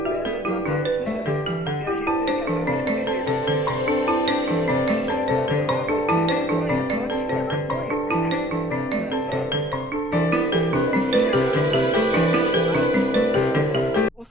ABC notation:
X:1
M:5/4
L:1/8
Q:1/4=149
K:Ador
V:1 name="Grand piano"
e z G B z e G z f G | a z A d z a A z c' A | a z A d z a A z c' A | a z A d z a A z c' A |
a z A d z a A z c' A | [K:C] d z G B z d G z e G | d z G B z d G z e G |]
V:2 name="Clarinet"
z8 z2 | c8- c2- | c8- c z | z8 z2 |
z8 z2 | [K:C] B8- B2- | B8- B z |]
V:3 name="Marimba"
F A E D B z A G A E | E c D C d A c A c D | E c D C d A c A c D | E c D C d A c A c D |
E c D C d A c A c D | [K:C] D E A D C B G A G A | D E A D C B G A G A |]
V:4 name="Violin section"
z8 z2 | [CA]8- [CA]2- | [CA]8- [CA] z | z8 z2 |
z8 z2 | [K:C] [EB]8- [EB]2- | [EB]8- [EB] z |]
V:5 name="Cello" clef=bass
z B, F, D, z A, D, E, D, z | z D E, C, A, C C, D, C, z | z D E, C, A, C C, D, C, z | E, D E, C, A, C C, D, C, z |
E, D E, C, A, C C, D, C, z | [K:C] E, B, E, C, G, A, C, D, C, A, | E, B, E, C, G, A, C, D, C, A, |]
V:6 name="Bassoon" clef=bass
G,,8- G,,2 | G,,8- G,,2- | G,,8- G,,2- | G,,8- G,,2- |
G,,8- G,,2 | [K:C] C,,8- C,,2- | C,,8- C,,2 |]